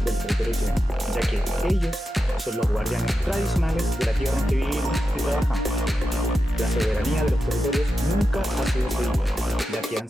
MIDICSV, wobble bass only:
0, 0, Header, 1, 2, 480
1, 0, Start_track
1, 0, Tempo, 465116
1, 793, Time_signature, 4, 2, 24, 8
1, 10331, End_track
2, 0, Start_track
2, 0, Title_t, "Wobble bass"
2, 0, Program_c, 0, 39
2, 925, Note_on_c, 0, 29, 96
2, 1255, Note_off_c, 0, 29, 0
2, 1273, Note_on_c, 0, 27, 102
2, 1496, Note_off_c, 0, 27, 0
2, 1512, Note_on_c, 0, 29, 98
2, 1736, Note_off_c, 0, 29, 0
2, 2233, Note_on_c, 0, 29, 101
2, 2456, Note_off_c, 0, 29, 0
2, 3193, Note_on_c, 0, 38, 103
2, 3416, Note_off_c, 0, 38, 0
2, 4768, Note_on_c, 0, 34, 94
2, 5097, Note_off_c, 0, 34, 0
2, 5114, Note_on_c, 0, 32, 105
2, 5336, Note_off_c, 0, 32, 0
2, 5355, Note_on_c, 0, 34, 102
2, 5577, Note_off_c, 0, 34, 0
2, 5834, Note_on_c, 0, 34, 103
2, 6185, Note_off_c, 0, 34, 0
2, 6207, Note_on_c, 0, 34, 100
2, 6537, Note_off_c, 0, 34, 0
2, 7033, Note_on_c, 0, 38, 102
2, 7256, Note_off_c, 0, 38, 0
2, 8607, Note_on_c, 0, 34, 94
2, 8936, Note_off_c, 0, 34, 0
2, 9194, Note_on_c, 0, 34, 99
2, 9416, Note_off_c, 0, 34, 0
2, 9433, Note_on_c, 0, 32, 97
2, 9656, Note_off_c, 0, 32, 0
2, 9674, Note_on_c, 0, 34, 102
2, 9914, Note_off_c, 0, 34, 0
2, 10331, End_track
0, 0, End_of_file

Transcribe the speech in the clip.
del territorio chileno, ya que ellos son los guardianes tradicionales de la tierra en que vivimos y trabajamos. La soberanía de los territorios nunca ha sido cedida, ya que han